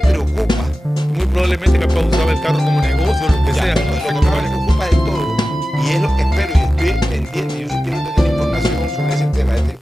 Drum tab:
HH |xxxxxxx|xxxxxxx|xxxxxxx|xxxxxxx|
SD |--o-o-o|-oo----|-ooo--o|--o-o--|
BD |o------|o------|o---o-o|o------|

HH |xxxxxxx|xxxxxxx|
SD |--o-o--|--o-o-o|
BD |o------|o------|